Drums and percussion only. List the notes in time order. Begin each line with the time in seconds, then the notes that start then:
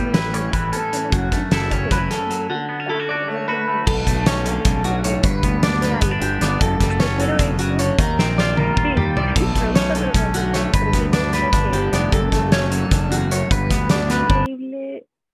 0.14 snare, closed hi-hat
0.34 closed hi-hat
0.53 kick, closed hi-hat
0.73 closed hi-hat
0.93 closed hi-hat
1.12 kick, closed hi-hat
1.32 kick, snare, closed hi-hat
1.51 snare, closed hi-hat
1.71 kick, closed hi-hat
1.91 kick, snare, closed hi-hat
2.11 snare, closed hi-hat
2.31 closed hi-hat
3.87 kick, crash
4.07 kick, closed hi-hat
4.26 snare, closed hi-hat
4.46 closed hi-hat
4.65 kick, snare, closed hi-hat
4.84 closed hi-hat
5.04 closed hi-hat
5.23 kick, closed hi-hat
5.43 kick, closed hi-hat
5.63 snare, closed hi-hat
5.82 snare, closed hi-hat
6.01 kick, closed hi-hat
6.22 closed hi-hat
6.41 snare, closed hi-hat
6.61 kick, closed hi-hat
6.80 kick, snare, closed hi-hat
7.00 snare, closed hi-hat
7.20 closed hi-hat
7.39 kick, snare, closed hi-hat
7.59 closed hi-hat
7.79 closed hi-hat
7.99 kick, closed hi-hat
8.19 snare
8.38 snare
8.57 high tom
8.77 kick, mid tom
8.97 mid tom
9.17 floor tom
9.36 kick, closed hi-hat, crash
9.56 kick, snare, closed hi-hat
9.75 snare, closed hi-hat
9.95 closed hi-hat
10.14 kick, snare, closed hi-hat
10.34 closed hi-hat
10.54 snare, closed hi-hat
10.74 kick, closed hi-hat
10.93 kick, snare, closed hi-hat
11.13 snare, closed hi-hat
11.33 snare, closed hi-hat
11.53 kick, snare, closed hi-hat
11.73 closed hi-hat
11.93 snare, closed hi-hat
12.12 kick, closed hi-hat
12.32 kick, snare, closed hi-hat
12.52 snare, closed hi-hat
12.72 closed hi-hat
12.91 kick, snare, closed hi-hat
13.12 closed hi-hat
13.31 closed hi-hat
13.51 kick, closed hi-hat
13.71 kick, snare, closed hi-hat
13.89 snare, closed hi-hat
14.10 snare, closed hi-hat
14.30 kick, high tom